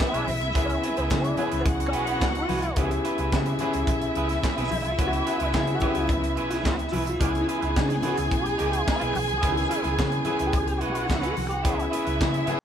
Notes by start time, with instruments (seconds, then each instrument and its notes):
Already playing: grand piano E3 B3 C#4 F#4 G#4, string section E4 E5
0.00 muted clean electric guitar stroke, kick, snare, clap
0.13 fingered electric bass B1, clean electric guitar E4 G#4 B4, closed hi-hat
0.27 fingered electric bass B1, muted clean electric guitar stroke, open hi-hat, high conga
0.41 fingered electric bass C2, muted clean electric guitar stroke, closed hi-hat
0.54 fingered electric bass C#2, grand piano E3 B3 C#4 G#4, clean electric guitar E4 G#4 B4, kick, closed hi-hat
0.69 muted clean electric guitar stroke, closed hi-hat
0.82 clean electric guitar E4 G#4 B4, closed hi-hat
0.97 fingered electric bass C#2, clean electric guitar E4 G#4 B4, closed hi-hat
1.10 fingered electric bass C#3, grand piano E3 B3 C#4 G#4, muted clean electric guitar stroke, kick, snare, clap, high conga
1.24 muted clean electric guitar stroke, closed hi-hat
1.37 grand piano E3 B3 C#4 G#4, clean electric guitar E4 G#4 B4, closed hi-hat, muted conga, low conga
1.51 fingered electric bass C#2, clean electric guitar E4 G#4 B4, closed hi-hat
1.66 fingered electric bass C#2, string section F#4 F#5, muted clean electric guitar stroke, kick, closed hi-hat, muted conga
1.80 muted clean electric guitar stroke, closed hi-hat
1.92 fingered electric bass B1, clean electric guitar E4 G#4 B4, closed hi-hat
2.07 clean electric guitar E4 G#4 B4, closed hi-hat
2.20 fingered electric bass C#2, kick, snare, clap, high conga
2.35 muted clean electric guitar stroke, closed hi-hat
2.48 fingered electric bass C2, clean electric guitar E4 G#4 B4, open hi-hat, high conga
2.62 muted clean electric guitar stroke, closed hi-hat
2.76 fingered electric bass C#2, grand piano E3 B3 C#4 G4, clean electric guitar E4 G#4 B4, string section E4 E5, kick, closed hi-hat
2.85 grand piano G#4
2.91 muted clean electric guitar stroke, closed hi-hat
3.04 clean electric guitar E4 G#4 B4, closed hi-hat
3.18 fingered electric bass C#2, clean electric guitar E4 G#4 B4, closed hi-hat
3.32 fingered electric bass C#3, grand piano E3 B3 C#4 G#4, kick, snare, clap, high conga
3.46 muted clean electric guitar stroke, closed hi-hat
3.59 grand piano E3 B3 C#4 G#4, clean electric guitar E4 G#4 B4, closed hi-hat, muted conga, low conga
3.73 fingered electric bass C#2, muted clean electric guitar stroke, closed hi-hat
3.87 fingered electric bass B1, muted clean electric guitar stroke, kick, closed hi-hat, muted conga
4.02 muted clean electric guitar stroke, closed hi-hat
4.15 fingered electric bass C#2, clean electric guitar E4 G#4 B4, closed hi-hat
4.29 muted clean electric guitar stroke, snare, closed hi-hat
4.43 muted clean electric guitar stroke, kick, snare, clap, high conga
4.57 fingered electric bass B1, clean electric guitar E4 G#4 B4, closed hi-hat
4.71 fingered electric bass B1, muted clean electric guitar stroke, open hi-hat, high conga
4.85 fingered electric bass C2, muted clean electric guitar stroke, closed hi-hat
4.98 fingered electric bass C#2, grand piano E3 B3 C#4 F#4, clean electric guitar E4 G#4 B4, kick, closed hi-hat
5.12 muted clean electric guitar stroke, closed hi-hat
5.25 clean electric guitar E4 G#4 B4, closed hi-hat
5.39 fingered electric bass C#2, clean electric guitar E4 G#4 B4, closed hi-hat
5.53 fingered electric bass C#3, grand piano E3 B3 C#4 G#4, muted clean electric guitar stroke, kick, snare, clap, high conga
5.67 muted clean electric guitar stroke, closed hi-hat
5.80 grand piano E3 B3 C#4 B4, clean electric guitar E4 G#4 B4, kick, closed hi-hat, muted conga, low conga
5.95 fingered electric bass C#2, clean electric guitar E4 G#4 B4, closed hi-hat
6.07 fingered electric bass C#2, muted clean electric guitar stroke, kick, closed hi-hat, muted conga
6.22 muted clean electric guitar stroke, closed hi-hat
6.36 fingered electric bass B1, clean electric guitar E4 G#4 B4, closed hi-hat
6.50 clean electric guitar E4 G#4 B4, snare, closed hi-hat
6.64 fingered electric bass C#2, kick, snare, clap, high conga
6.78 muted clean electric guitar stroke, closed hi-hat
6.92 fingered electric bass C2, clean electric guitar E4 G#4 B4, open hi-hat, high conga
7.07 muted clean electric guitar stroke, closed hi-hat
7.20 fingered electric bass C#2, grand piano E3 B3 C#4 G#4, clean electric guitar E4 G#4 B4, string section G#4 G#5, kick, closed hi-hat, muted conga
7.34 muted clean electric guitar stroke, closed hi-hat
7.48 clean electric guitar E4 G#4 B4, closed hi-hat
7.61 fingered electric bass C#2, clean electric guitar E4 G#4 B4, closed hi-hat
7.76 fingered electric bass C#3, grand piano E3 B3 C#4 G#4, kick, snare, clap, high conga
7.89 muted clean electric guitar stroke, closed hi-hat
8.02 grand piano E3 B3 C#4 G#4, clean electric guitar E4 G#4 B4, closed hi-hat, muted conga, low conga
8.17 fingered electric bass C#2, muted clean electric guitar stroke, closed hi-hat
8.31 fingered electric bass B1, muted clean electric guitar stroke, kick, closed hi-hat, muted conga
8.45 muted clean electric guitar stroke, closed hi-hat
8.58 fingered electric bass C#2, clean electric guitar E4 G#4 B4, closed hi-hat
8.72 muted clean electric guitar stroke, closed hi-hat
8.86 muted clean electric guitar stroke, kick, snare, clap, high conga
9.00 fingered electric bass B1, clean electric guitar E4 G#4 B4, closed hi-hat
9.15 fingered electric bass B1, open hi-hat, high conga
9.28 fingered electric bass C2, muted clean electric guitar stroke, closed hi-hat
9.41 fingered electric bass C#2, grand piano D#3 B3 C#4 G#4, clean electric guitar E4 G#4 B4, kick, closed hi-hat
9.50 grand piano E3
9.55 muted clean electric guitar stroke, closed hi-hat
9.69 clean electric guitar E4 G#4 B4, closed hi-hat
9.83 fingered electric bass C#2, clean electric guitar E4 G#4 B4, closed hi-hat
9.97 fingered electric bass C#3, grand piano E3 B3 C#4 G#4, muted clean electric guitar stroke, kick, snare, clap, high conga
10.11 muted clean electric guitar stroke, closed hi-hat
10.25 grand piano E3 B3 C#4 G#4, clean electric guitar E4 G#4 B4, closed hi-hat, muted conga, low conga
10.39 fingered electric bass C#2, clean electric guitar E4 G#4 B4, closed hi-hat
10.52 fingered electric bass C#2, muted clean electric guitar stroke, kick, closed hi-hat, muted conga
10.66 muted clean electric guitar stroke, closed hi-hat
10.80 fingered electric bass B1, clean electric guitar E4 G#4 B4, string section F#4 F#5, closed hi-hat
10.94 clean electric guitar E4 G#4 B4, closed hi-hat
11.08 fingered electric bass C#2, muted clean electric guitar stroke, kick, snare, clap, high conga
11.22 clean electric guitar E4 G#4 B4, closed hi-hat
11.36 fingered electric bass C2, muted clean electric guitar stroke, open hi-hat, high conga
11.50 muted clean electric guitar stroke, closed hi-hat
11.63 fingered electric bass C#2, grand piano E3 B3 C#4 G#4, clean electric guitar E4 G#4 B4, string section E4 E5, kick, closed hi-hat, muted conga
11.78 muted clean electric guitar stroke, closed hi-hat
11.91 clean electric guitar E4 G#4 B4, closed hi-hat
12.05 fingered electric bass C#2, clean electric guitar E4 G#4 B4, closed hi-hat
12.20 fingered electric bass C#3, grand piano E3 B3 C#4 G#4, kick, snare, clap, high conga
12.33 muted clean electric guitar stroke, closed hi-hat
12.46 grand piano E3 B3 C#4 G#4, clean electric guitar E4 G#4 B4, closed hi-hat, muted conga, low conga